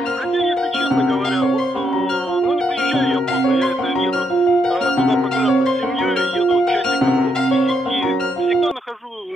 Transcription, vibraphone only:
0.23 F4
0.74 C#4
0.91 F#4
1.25 C4
1.42 C5
1.76 C#4
2.27 F4
2.77 C#4
2.95 F#4
3.28 C4
3.45 C5
3.79 C#4
4.30 F4
4.81 C#4
4.98 F#4
5.31 C4
5.49 C5
5.83 C#4
6.00 A#4
6.34 F4
6.85 C#4
7.02 F#4
7.36 C4
7.53 C5
7.86 C#4
8.03 A#4
8.37 F4

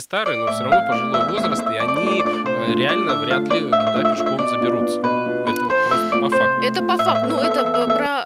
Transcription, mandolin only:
0.26 D5
0.47 E5
0.72 F5
0.92 D5
1.14 E5
1.21 E5
1.28 E5
1.37 E5
1.44 E5
1.52 E5
1.59 E5
1.66 E5
1.80 D5
1.88 D5
1.96 D5
2.06 D5
2.11 D5
2.19 D5
2.26 D5
2.33 D5
2.46 C5
2.89 D5
3.09 E5
3.31 F5
3.50 D5
3.73 E5
3.80 E5
3.87 E5
3.96 E5
4.05 E5
4.12 E5
4.20 E5
4.26 E5
4.39 D5
5.04 B4
5.47 B4
5.70 C5
5.91 E5
6.12 D5
6.32 C5
6.99 E5
7.08 E5
7.15 E5
7.24 E5
7.30 E5
7.38 E5
7.44 E5
7.51 E5
7.58 E5
7.66 E5
7.74 E5
7.81 E5
7.90 E5

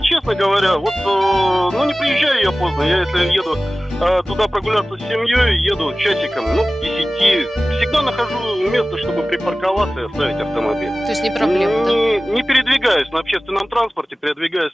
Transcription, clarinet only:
5.67 A4
5.71 G4
6.46 A4
6.83 A#4
7.56 B4
7.92 G4
8.66 A4
9.03 A#4
9.40 F4
9.76 E4
10.13 D4

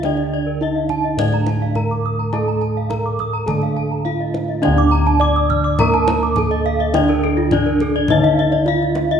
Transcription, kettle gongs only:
Already playing: D3
0.04 D4
0.61 D#4
1.17 A2
1.75 D#4
2.34 A4
2.90 D#4
3.48 D3
4.05 D#4
4.63 D4
4.67 D2
5.20 D#4
6.36 D#4
6.94 D4
7.53 D#4
8.10 D3
8.68 D#4

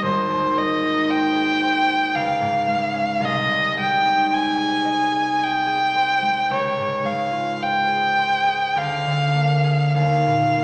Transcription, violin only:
0.05 C5
0.58 D#5
1.10 G5
2.15 F5
3.25 D#5
3.79 G5
4.34 G#5
5.43 G5
6.53 C#5
7.06 F5
7.62 G5
8.78 F5
9.97 F5

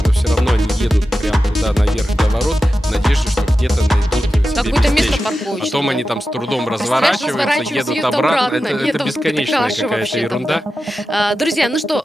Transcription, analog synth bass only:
0.16 C#2
0.27 C#2
0.37 C#2
0.59 G#1
0.69 G#1
0.80 G#1
1.02 D#1
1.12 D#1
1.23 D#1
1.44 G#1
1.55 G#1
1.66 G#1
1.87 G#1
1.98 G#1
2.09 G#1
2.30 G#1
2.41 G#1
2.52 G#1
2.73 G#1
2.84 G#1
2.94 G#1
3.16 G#1
3.27 G#1
3.37 G#1
3.59 C#2
3.69 C#2
3.80 C#2
4.02 G#1
4.12 G#1
4.23 G#1
4.44 D#1
4.55 D#1
4.66 D#1
4.87 G#1
4.98 G#1
5.09 G#1

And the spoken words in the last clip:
но все равно они едут прям туда наверх до ворот в надежде, что где-то найдут себе Какое-то место парковочное. Потом да. они там с трудом разворачиваются, едут обратно. обратно, Это, это это бесконечная какая-то вообще там, ерунда. да. А, Друзья, ну что,